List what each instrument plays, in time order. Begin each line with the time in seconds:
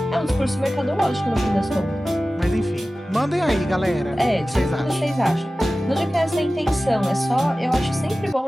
Already playing: fingered electric bass C2, steel-string acoustic guitar F2 C3 F3 A3 C4 F4 A4, upright piano A4
0.28 steel-string acoustic guitar G2 D3 F3 B3 F4 G4, fingered electric bass G2, upright piano B4, kick, closed hi-hat
0.47 steel-string acoustic guitar F3 B3 F4 G4
0.64 steel-string acoustic guitar D4, upright piano B4, closed hi-hat
0.82 steel-string acoustic guitar F3 B3 F4 G4
0.99 steel-string acoustic guitar D3 F3 B3 F4 G4, upright piano G4, closed hi-hat
1.35 fingered electric bass D2, steel-string acoustic guitar G2 D3 F3 B3 F4 G4, kick, snare, closed hi-hat
1.53 steel-string acoustic guitar F3 B3 F4 G4
1.70 steel-string acoustic guitar G2, upright piano D4, closed hi-hat
1.88 steel-string acoustic guitar F3 B3 F4 G4
2.05 steel-string acoustic guitar F3 B3 D4 G4, upright piano E4, closed hi-hat
2.39 steel-string acoustic guitar G2 D3, fingered electric bass G2, upright piano F4, kick, closed hi-hat
2.43 steel-string acoustic guitar F3 B3 F4 G4
2.60 steel-string acoustic guitar F3 B3 F4 G4
2.76 steel-string acoustic guitar D4, closed hi-hat
2.95 steel-string acoustic guitar F3 B3 F4 G4
3.12 steel-string acoustic guitar D3 F3 B3 F4 G4, closed hi-hat
3.47 fingered electric bass D2, steel-string acoustic guitar G2 D3 F3 B3 F4 G4, upright piano D4, kick, snare, closed hi-hat
3.64 steel-string acoustic guitar F3 B3 F4 G4
3.83 steel-string acoustic guitar A2, upright piano F4, closed hi-hat
4.01 steel-string acoustic guitar F3 B3 F4 G4
4.18 steel-string acoustic guitar B2 F3 B3 F4 G4, upright piano G4, closed hi-hat
4.53 fingered electric bass C2, steel-string acoustic guitar C3 G3 C4 E4 G4, upright piano A4, kick, closed hi-hat, tambourine
4.72 steel-string acoustic guitar C4 E4 G4
4.89 steel-string acoustic guitar C4, upright piano G4, closed hi-hat
5.07 steel-string acoustic guitar C4 E4 G4, tambourine
5.24 steel-string acoustic guitar E3 G3 C4 E4 G4, upright piano G4, closed hi-hat, tambourine
5.59 fingered electric bass G2, steel-string acoustic guitar C3 G3 C4 E4 G4, upright piano A4, kick, snare, closed hi-hat, tambourine
5.78 steel-string acoustic guitar C4 E4 G4, tambourine
5.94 steel-string acoustic guitar G2, upright piano G4, closed hi-hat
6.14 steel-string acoustic guitar C4 E4 G4, tambourine
6.32 steel-string acoustic guitar G3 C4 G4, upright piano F4, closed hi-hat
6.50 tambourine
6.66 fingered electric bass C2, steel-string acoustic guitar C3 G3 C4 E4 G4, upright piano G4, kick, closed hi-hat, tambourine
6.85 steel-string acoustic guitar C4 E4 G4
7.03 closed hi-hat
7.20 steel-string acoustic guitar C4 E4 G4, tambourine
7.38 steel-string acoustic guitar E3 G3 C4 E4 G4, closed hi-hat, tambourine
7.72 fingered electric bass G2, steel-string acoustic guitar C3 G3 C4 E4 G4, kick, snare, closed hi-hat, tambourine
7.91 steel-string acoustic guitar C4 E4 G4, tambourine
8.10 steel-string acoustic guitar B2, closed hi-hat
8.26 steel-string acoustic guitar C4 E4 G4, tambourine